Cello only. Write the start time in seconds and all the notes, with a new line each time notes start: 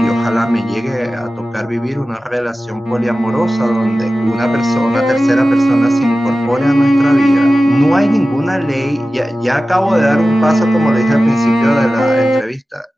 Already playing: A#3
2.86 A#3
2.93 A3
4.27 A#3
4.94 C4
5.16 C#4
6.03 A#3
6.45 C#4
9.86 A3
11.11 A#3
11.98 C4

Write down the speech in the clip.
y ojalá me llegue a tocar vivir una relación poliamorosa donde una persona, una tercera persona se incorpore a nuestra vida, no hay ninguna ley, ya, ya acabo de dar un paso como le dije al principio de la entrevista,